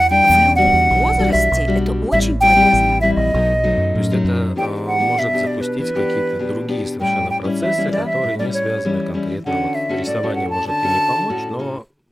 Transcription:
Already playing: E2 E3
0.10 G3 D4 G5
0.29 E2 B2
0.56 G3 D4 F#4 F#5
0.73 E2
0.90 B1 E3
1.19 G3 D4 F#4
1.32 B1 E5
1.51 B1 B2
1.68 G3 D4 F#4
2.12 A1 A2 G3 C4 E4 E5
2.41 G3 C4 E4 G5
2.55 G3 C4 E4
2.73 A1 E3
3.01 G3 C4 E4 E5
3.15 A#1 D#5
3.34 B1 B2 F#3 A3 D#4
3.64 F#3 A3 D#4
3.77 F#2
3.95 F#2 A2
4.12 F#3 A3 D#4
4.24 F#2
4.56 E3 B3 D4 G4 G5
4.87 F#5
5.00 B3 D4 G4
5.17 B2 E5
5.33 B3 D4 G4
5.47 D5
5.61 B4
5.78 E3 B4
5.95 B3 D4 G4
6.39 B2 B3 D4 G4
6.68 B3 D4 G4
7.00 A2 G3 C#4 E4 G5
7.30 G5
7.44 G3 C#4 E4
7.62 E3 E5
7.78 G3 C#4 E4
7.92 D5
8.05 E5
8.24 A2
8.39 G3 C#4 E4 D5
8.54 C#5
8.85 E3 G3 C#4 E4
9.14 G3 C#4 E4
9.46 D3 C#4 F#4 A4 F#5
9.75 E5
9.89 C#4 F#4 A4
10.06 A2 D5
10.23 C#4 F#4 A4
10.35 F#5
10.50 A5
10.67 D3 A5
10.84 C#4 F#4 A4
11.29 A2 C#4 F#4 A4
11.59 C#4 F#4 A4

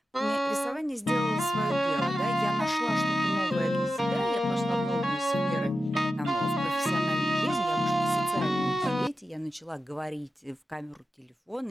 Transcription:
0.15 C#4
1.06 C#3 F3 G#3 A#3 D#4 D#5
1.39 F4 F5
1.54 C#3 F3 G#3 A#3 F4
1.70 C#4 C#5
1.85 A#3
1.98 C#3 F3 G#3 A#3 C#4 F4 F5
2.06 F#4 F#5
2.16 F4 F5
2.61 D#4 D#5
2.88 C#3 F3 G#3 A#3 C4
3.51 C#3 F#3 G#3 A#3 C4 F4 C5
3.98 C#3 F#3 G#3 A#3 C#4 A#4
4.31 A#3 C#4
4.43 C#3 F#3 G#3 A#3 C4
5.04 C#4 C#5
5.34 C#3 F#3 G#3 A#3 F4
5.63 C#3 F3 G#3 A#3 D#4
5.95 D#4 D#5
6.26 F4 F5
6.41 C#3 F3 G#3 A#3 D#4
6.57 C#4 C#5
6.72 A#3 D#4
6.85 C#3 F3 G#3 A#3 D#4 F4 D#5
7.48 F4 F5
7.77 C#3 F3 G#3 A#3 D#4
8.35 C#3 F#3 A#3 B3 D#4
8.41 F#4 F#5
8.83 C#3 F#3 A#3 B3 D#4
8.88 B3 B4

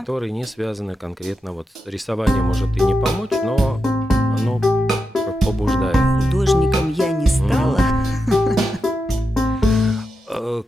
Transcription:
0.43 closed hi-hat
1.22 closed hi-hat
1.75 closed hi-hat
2.27 A1 C4, kick, closed hi-hat
2.53 closed hi-hat
2.79 G4, closed hi-hat
3.06 cross-stick, closed hi-hat
3.31 E4, closed hi-hat
3.58 A1, kick, closed hi-hat
3.84 C4, closed hi-hat
4.10 A1 C4, kick, closed hi-hat
4.37 closed hi-hat
4.62 G4, closed hi-hat
4.90 cross-stick, closed hi-hat
5.15 E4, closed hi-hat
5.41 A1, kick, closed hi-hat
5.67 C4, closed hi-hat
5.94 C2 C4, kick, closed hi-hat
6.21 closed hi-hat
6.47 G4, closed hi-hat
6.74 cross-stick, closed hi-hat
6.99 E4, closed hi-hat
7.26 C2, kick, closed hi-hat
7.52 C4, closed hi-hat
7.78 A1 C4, kick, closed hi-hat
8.04 closed hi-hat
8.31 G4, snare, closed hi-hat
8.57 snare, closed hi-hat
8.84 E4, closed hi-hat
9.09 A1, closed hi-hat
9.36 C4, closed hi-hat
9.62 A1 A3, kick, open hi-hat

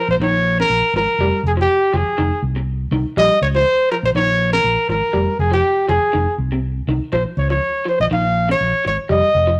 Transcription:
Already playing: F3
0.09 A#1 C5
0.20 A#1 D#3 C#5
0.60 C#3 A#4
0.70 A#1
0.94 G#1 F3 A#4
1.19 F1 G3
1.43 F1 G#4
1.57 F3
1.61 G4
1.93 F1 F3 G#4
2.06 muted fingered electric bass stroke
2.18 F1 D#3
2.42 C2
2.56 muted clean electric guitar stroke
2.92 C2 D#3
3.17 A#1 G3 D#5
3.42 C#2 C#5
3.55 F3 C5
3.92 F3 A#4
4.03 A#1 C5
4.15 A#1 D#3 C#5
4.53 C#3 A#4
4.64 A#1
4.89 G#1 F3 A#4
5.13 F1 G3
5.39 F1 G#4
5.51 F3 G4
5.88 F1 F3 G#4
6.13 F1 D#3
6.38 C2
6.52 C3
6.88 C2 D#3
7.13 A#1 F3 C5
7.37 C#2 C#5
7.50 F3 C#5
7.85 F3 C5
8.00 A#1 D#5
8.11 A#1 D#3 F5
8.49 C#3 C#5
8.61 A#1
8.85 G#1 C#5, muted clean electric guitar stroke
9.09 F1 G3 D#5
9.35 F1
9.47 F3

